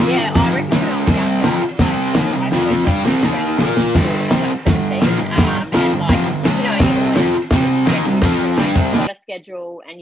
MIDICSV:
0, 0, Header, 1, 4, 480
1, 0, Start_track
1, 0, Tempo, 357782
1, 1445, Time_signature, 4, 2, 24, 8
1, 12174, End_track
2, 0, Start_track
2, 0, Title_t, "Distorted electric guitar"
2, 0, Program_c, 0, 30
2, 0, Note_on_c, 0, 53, 81
2, 0, Note_on_c, 0, 60, 83
2, 11, Note_on_c, 0, 65, 103
2, 226, Note_off_c, 0, 53, 0
2, 229, Note_off_c, 0, 60, 0
2, 234, Note_on_c, 0, 43, 66
2, 237, Note_off_c, 0, 65, 0
2, 241, Note_on_c, 0, 50, 80
2, 428, Note_off_c, 0, 43, 0
2, 432, Note_off_c, 0, 50, 0
2, 473, Note_on_c, 0, 41, 108
2, 476, Note_on_c, 0, 48, 114
2, 495, Note_on_c, 0, 53, 105
2, 709, Note_off_c, 0, 41, 0
2, 711, Note_off_c, 0, 48, 0
2, 718, Note_on_c, 0, 43, 72
2, 721, Note_off_c, 0, 53, 0
2, 722, Note_on_c, 0, 50, 69
2, 912, Note_off_c, 0, 43, 0
2, 914, Note_off_c, 0, 50, 0
2, 949, Note_on_c, 0, 49, 91
2, 960, Note_on_c, 0, 56, 90
2, 969, Note_on_c, 0, 61, 99
2, 1425, Note_off_c, 0, 49, 0
2, 1427, Note_off_c, 0, 56, 0
2, 1431, Note_on_c, 0, 48, 104
2, 1432, Note_on_c, 0, 55, 95
2, 1441, Note_off_c, 0, 61, 0
2, 1449, Note_on_c, 0, 60, 99
2, 1896, Note_off_c, 0, 48, 0
2, 1897, Note_off_c, 0, 60, 0
2, 1901, Note_on_c, 0, 53, 91
2, 1908, Note_off_c, 0, 55, 0
2, 1913, Note_on_c, 0, 60, 88
2, 1933, Note_on_c, 0, 65, 86
2, 2149, Note_off_c, 0, 53, 0
2, 2155, Note_off_c, 0, 60, 0
2, 2165, Note_off_c, 0, 65, 0
2, 2404, Note_on_c, 0, 48, 95
2, 2416, Note_on_c, 0, 55, 109
2, 2434, Note_on_c, 0, 60, 123
2, 2882, Note_off_c, 0, 48, 0
2, 2887, Note_off_c, 0, 55, 0
2, 2888, Note_on_c, 0, 51, 78
2, 2892, Note_on_c, 0, 58, 91
2, 2898, Note_off_c, 0, 60, 0
2, 2910, Note_on_c, 0, 63, 99
2, 3119, Note_off_c, 0, 58, 0
2, 3122, Note_off_c, 0, 51, 0
2, 3125, Note_on_c, 0, 55, 76
2, 3127, Note_on_c, 0, 48, 65
2, 3136, Note_off_c, 0, 63, 0
2, 3323, Note_off_c, 0, 55, 0
2, 3324, Note_off_c, 0, 48, 0
2, 3364, Note_on_c, 0, 53, 91
2, 3386, Note_on_c, 0, 60, 87
2, 3397, Note_on_c, 0, 65, 111
2, 3830, Note_off_c, 0, 60, 0
2, 3835, Note_on_c, 0, 55, 89
2, 3846, Note_off_c, 0, 53, 0
2, 3846, Note_off_c, 0, 65, 0
2, 3851, Note_on_c, 0, 62, 94
2, 3851, Note_on_c, 0, 67, 98
2, 4081, Note_off_c, 0, 55, 0
2, 4082, Note_on_c, 0, 48, 90
2, 4089, Note_off_c, 0, 62, 0
2, 4089, Note_off_c, 0, 67, 0
2, 4102, Note_on_c, 0, 55, 114
2, 4112, Note_on_c, 0, 60, 109
2, 4325, Note_off_c, 0, 48, 0
2, 4333, Note_on_c, 0, 51, 91
2, 4334, Note_off_c, 0, 55, 0
2, 4340, Note_off_c, 0, 60, 0
2, 4340, Note_on_c, 0, 58, 106
2, 4351, Note_on_c, 0, 63, 109
2, 4790, Note_off_c, 0, 58, 0
2, 4806, Note_on_c, 0, 58, 83
2, 4811, Note_off_c, 0, 51, 0
2, 4821, Note_off_c, 0, 63, 0
2, 4821, Note_on_c, 0, 65, 96
2, 4824, Note_on_c, 0, 70, 97
2, 5288, Note_off_c, 0, 58, 0
2, 5294, Note_on_c, 0, 43, 95
2, 5296, Note_off_c, 0, 65, 0
2, 5297, Note_off_c, 0, 70, 0
2, 5309, Note_on_c, 0, 50, 104
2, 5313, Note_on_c, 0, 55, 97
2, 5773, Note_off_c, 0, 43, 0
2, 5775, Note_off_c, 0, 50, 0
2, 5779, Note_off_c, 0, 55, 0
2, 5780, Note_on_c, 0, 48, 93
2, 5795, Note_on_c, 0, 55, 95
2, 5815, Note_on_c, 0, 60, 92
2, 6015, Note_off_c, 0, 48, 0
2, 6023, Note_off_c, 0, 55, 0
2, 6033, Note_off_c, 0, 60, 0
2, 6253, Note_on_c, 0, 43, 106
2, 6265, Note_on_c, 0, 50, 108
2, 6275, Note_on_c, 0, 55, 109
2, 6722, Note_off_c, 0, 50, 0
2, 6727, Note_on_c, 0, 46, 88
2, 6732, Note_off_c, 0, 43, 0
2, 6733, Note_off_c, 0, 55, 0
2, 6739, Note_on_c, 0, 53, 88
2, 6747, Note_on_c, 0, 58, 105
2, 6961, Note_off_c, 0, 46, 0
2, 6966, Note_on_c, 0, 43, 72
2, 6967, Note_on_c, 0, 50, 81
2, 6974, Note_off_c, 0, 53, 0
2, 6978, Note_off_c, 0, 58, 0
2, 7166, Note_off_c, 0, 43, 0
2, 7167, Note_off_c, 0, 50, 0
2, 7191, Note_on_c, 0, 43, 87
2, 7209, Note_on_c, 0, 50, 96
2, 7220, Note_on_c, 0, 55, 102
2, 7440, Note_off_c, 0, 43, 0
2, 7448, Note_off_c, 0, 50, 0
2, 7454, Note_off_c, 0, 55, 0
2, 7682, Note_on_c, 0, 53, 83
2, 7695, Note_on_c, 0, 60, 82
2, 7698, Note_on_c, 0, 65, 103
2, 7924, Note_off_c, 0, 53, 0
2, 7931, Note_off_c, 0, 60, 0
2, 7932, Note_off_c, 0, 65, 0
2, 7952, Note_on_c, 0, 43, 66
2, 7959, Note_on_c, 0, 50, 84
2, 8138, Note_off_c, 0, 43, 0
2, 8142, Note_off_c, 0, 50, 0
2, 8181, Note_on_c, 0, 41, 109
2, 8192, Note_on_c, 0, 48, 102
2, 8208, Note_on_c, 0, 53, 115
2, 8412, Note_off_c, 0, 41, 0
2, 8418, Note_off_c, 0, 48, 0
2, 8426, Note_off_c, 0, 53, 0
2, 8429, Note_on_c, 0, 43, 70
2, 8434, Note_on_c, 0, 50, 72
2, 8615, Note_off_c, 0, 43, 0
2, 8618, Note_off_c, 0, 50, 0
2, 8643, Note_on_c, 0, 49, 93
2, 8657, Note_on_c, 0, 56, 99
2, 8668, Note_on_c, 0, 61, 97
2, 9120, Note_off_c, 0, 49, 0
2, 9126, Note_on_c, 0, 48, 89
2, 9128, Note_off_c, 0, 56, 0
2, 9133, Note_off_c, 0, 61, 0
2, 9136, Note_on_c, 0, 55, 96
2, 9148, Note_on_c, 0, 60, 101
2, 9595, Note_off_c, 0, 60, 0
2, 9597, Note_off_c, 0, 48, 0
2, 9602, Note_on_c, 0, 53, 90
2, 9605, Note_off_c, 0, 55, 0
2, 9611, Note_on_c, 0, 60, 75
2, 9628, Note_on_c, 0, 65, 102
2, 9838, Note_off_c, 0, 53, 0
2, 9843, Note_off_c, 0, 60, 0
2, 9851, Note_off_c, 0, 65, 0
2, 10093, Note_on_c, 0, 48, 106
2, 10109, Note_on_c, 0, 55, 117
2, 10119, Note_on_c, 0, 60, 120
2, 10542, Note_off_c, 0, 48, 0
2, 10547, Note_on_c, 0, 51, 102
2, 10563, Note_off_c, 0, 55, 0
2, 10568, Note_on_c, 0, 58, 93
2, 10573, Note_off_c, 0, 60, 0
2, 10579, Note_on_c, 0, 63, 113
2, 10787, Note_off_c, 0, 51, 0
2, 10797, Note_off_c, 0, 58, 0
2, 10803, Note_off_c, 0, 63, 0
2, 10809, Note_on_c, 0, 48, 66
2, 10826, Note_on_c, 0, 55, 75
2, 10996, Note_off_c, 0, 48, 0
2, 11005, Note_off_c, 0, 55, 0
2, 11031, Note_on_c, 0, 53, 94
2, 11044, Note_on_c, 0, 60, 101
2, 11062, Note_on_c, 0, 65, 106
2, 11504, Note_off_c, 0, 60, 0
2, 11505, Note_off_c, 0, 53, 0
2, 11509, Note_on_c, 0, 55, 82
2, 11520, Note_off_c, 0, 65, 0
2, 11526, Note_on_c, 0, 62, 84
2, 11528, Note_on_c, 0, 67, 91
2, 11744, Note_off_c, 0, 55, 0
2, 11752, Note_off_c, 0, 62, 0
2, 11753, Note_off_c, 0, 67, 0
2, 11760, Note_on_c, 0, 48, 103
2, 11769, Note_on_c, 0, 55, 106
2, 11774, Note_on_c, 0, 60, 120
2, 11973, Note_off_c, 0, 48, 0
2, 11978, Note_on_c, 0, 51, 96
2, 11988, Note_off_c, 0, 55, 0
2, 11991, Note_off_c, 0, 60, 0
2, 11994, Note_on_c, 0, 58, 107
2, 11996, Note_on_c, 0, 63, 112
2, 12174, Note_off_c, 0, 51, 0
2, 12174, Note_off_c, 0, 58, 0
2, 12174, Note_off_c, 0, 63, 0
2, 12174, End_track
3, 0, Start_track
3, 0, Title_t, "Muted distorted electric guitar strokes"
3, 2171, Note_on_c, 9, 29, 60
3, 2305, Note_off_c, 9, 29, 0
3, 6011, Note_on_c, 9, 29, 60
3, 6145, Note_off_c, 9, 29, 0
3, 7474, Note_on_c, 9, 29, 66
3, 7608, Note_off_c, 9, 29, 0
3, 9864, Note_on_c, 9, 29, 62
3, 9998, Note_off_c, 9, 29, 0
3, 12174, End_track
4, 0, Start_track
4, 0, Title_t, "Drums"
4, 473, Note_on_c, 9, 46, 69
4, 475, Note_on_c, 9, 36, 121
4, 480, Note_on_c, 9, 38, 127
4, 607, Note_off_c, 9, 46, 0
4, 609, Note_off_c, 9, 36, 0
4, 614, Note_off_c, 9, 38, 0
4, 960, Note_on_c, 9, 46, 78
4, 966, Note_on_c, 9, 38, 127
4, 1094, Note_off_c, 9, 46, 0
4, 1100, Note_off_c, 9, 38, 0
4, 1442, Note_on_c, 9, 36, 122
4, 1443, Note_on_c, 9, 46, 75
4, 1450, Note_on_c, 9, 38, 122
4, 1576, Note_off_c, 9, 36, 0
4, 1577, Note_off_c, 9, 46, 0
4, 1584, Note_off_c, 9, 38, 0
4, 1926, Note_on_c, 9, 46, 54
4, 1932, Note_on_c, 9, 38, 104
4, 2060, Note_off_c, 9, 46, 0
4, 2066, Note_off_c, 9, 38, 0
4, 2396, Note_on_c, 9, 46, 66
4, 2401, Note_on_c, 9, 36, 112
4, 2403, Note_on_c, 9, 38, 127
4, 2530, Note_off_c, 9, 46, 0
4, 2535, Note_off_c, 9, 36, 0
4, 2537, Note_off_c, 9, 38, 0
4, 2874, Note_on_c, 9, 46, 68
4, 2881, Note_on_c, 9, 38, 123
4, 3008, Note_off_c, 9, 46, 0
4, 3015, Note_off_c, 9, 38, 0
4, 3378, Note_on_c, 9, 38, 73
4, 3512, Note_off_c, 9, 38, 0
4, 3626, Note_on_c, 9, 38, 69
4, 3760, Note_off_c, 9, 38, 0
4, 3850, Note_on_c, 9, 36, 90
4, 3985, Note_off_c, 9, 36, 0
4, 4101, Note_on_c, 9, 38, 71
4, 4235, Note_off_c, 9, 38, 0
4, 4333, Note_on_c, 9, 38, 95
4, 4467, Note_off_c, 9, 38, 0
4, 4810, Note_on_c, 9, 38, 112
4, 4944, Note_off_c, 9, 38, 0
4, 5058, Note_on_c, 9, 38, 94
4, 5192, Note_off_c, 9, 38, 0
4, 5300, Note_on_c, 9, 36, 113
4, 5301, Note_on_c, 9, 49, 127
4, 5308, Note_on_c, 9, 38, 127
4, 5434, Note_off_c, 9, 36, 0
4, 5436, Note_off_c, 9, 49, 0
4, 5442, Note_off_c, 9, 38, 0
4, 5773, Note_on_c, 9, 46, 59
4, 5780, Note_on_c, 9, 38, 118
4, 5908, Note_off_c, 9, 46, 0
4, 5914, Note_off_c, 9, 38, 0
4, 6261, Note_on_c, 9, 36, 125
4, 6262, Note_on_c, 9, 46, 71
4, 6269, Note_on_c, 9, 38, 126
4, 6395, Note_off_c, 9, 36, 0
4, 6396, Note_off_c, 9, 46, 0
4, 6403, Note_off_c, 9, 38, 0
4, 6725, Note_on_c, 9, 46, 65
4, 6732, Note_on_c, 9, 38, 126
4, 6860, Note_off_c, 9, 46, 0
4, 6866, Note_off_c, 9, 38, 0
4, 7217, Note_on_c, 9, 46, 76
4, 7218, Note_on_c, 9, 36, 117
4, 7224, Note_on_c, 9, 38, 127
4, 7351, Note_off_c, 9, 46, 0
4, 7352, Note_off_c, 9, 36, 0
4, 7358, Note_off_c, 9, 38, 0
4, 7697, Note_on_c, 9, 46, 64
4, 7704, Note_on_c, 9, 38, 105
4, 7831, Note_off_c, 9, 46, 0
4, 7838, Note_off_c, 9, 38, 0
4, 8168, Note_on_c, 9, 46, 77
4, 8171, Note_on_c, 9, 36, 110
4, 8175, Note_on_c, 9, 38, 127
4, 8303, Note_off_c, 9, 46, 0
4, 8305, Note_off_c, 9, 36, 0
4, 8309, Note_off_c, 9, 38, 0
4, 8651, Note_on_c, 9, 46, 75
4, 8658, Note_on_c, 9, 38, 122
4, 8785, Note_off_c, 9, 46, 0
4, 8792, Note_off_c, 9, 38, 0
4, 9118, Note_on_c, 9, 46, 76
4, 9122, Note_on_c, 9, 36, 120
4, 9125, Note_on_c, 9, 38, 127
4, 9252, Note_off_c, 9, 46, 0
4, 9257, Note_off_c, 9, 36, 0
4, 9259, Note_off_c, 9, 38, 0
4, 9597, Note_on_c, 9, 46, 60
4, 9603, Note_on_c, 9, 38, 105
4, 9731, Note_off_c, 9, 46, 0
4, 9738, Note_off_c, 9, 38, 0
4, 10064, Note_on_c, 9, 46, 72
4, 10071, Note_on_c, 9, 38, 127
4, 10076, Note_on_c, 9, 36, 119
4, 10198, Note_off_c, 9, 46, 0
4, 10205, Note_off_c, 9, 38, 0
4, 10210, Note_off_c, 9, 36, 0
4, 10554, Note_on_c, 9, 46, 62
4, 10561, Note_on_c, 9, 38, 127
4, 10688, Note_off_c, 9, 46, 0
4, 10695, Note_off_c, 9, 38, 0
4, 11019, Note_on_c, 9, 46, 71
4, 11026, Note_on_c, 9, 38, 124
4, 11031, Note_on_c, 9, 36, 119
4, 11153, Note_off_c, 9, 46, 0
4, 11160, Note_off_c, 9, 38, 0
4, 11165, Note_off_c, 9, 36, 0
4, 11501, Note_on_c, 9, 46, 62
4, 11507, Note_on_c, 9, 38, 101
4, 11635, Note_off_c, 9, 46, 0
4, 11641, Note_off_c, 9, 38, 0
4, 11749, Note_on_c, 9, 36, 110
4, 11884, Note_off_c, 9, 36, 0
4, 11995, Note_on_c, 9, 38, 74
4, 12129, Note_off_c, 9, 38, 0
4, 12174, End_track
0, 0, End_of_file